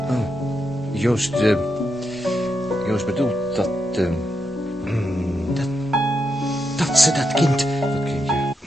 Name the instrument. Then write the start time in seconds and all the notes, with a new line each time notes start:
grand piano
Already playing: F#2 C#3 A3 A4 E5 F#5 G#5
0.40 C#3
0.87 E4
1.33 C#3 F#4 D5
1.80 B2
2.25 F#3 C#5
2.71 B3 B4
3.17 F#3 D5
3.63 B3 F#4 C#5
4.11 F#3
4.56 D4
5.02 F#3
5.48 C#3
5.93 A3 G#5
6.41 C#4
6.88 A3 F#5
6.94 E5
7.02 F#5
7.35 C#3 G#4 F5
7.82 G#3 F5
8.29 F4 G#5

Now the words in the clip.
Oh. Joost, eh, Joost bedoelt dat, eh, mm, Dat ze dat kind... dat kind, ja.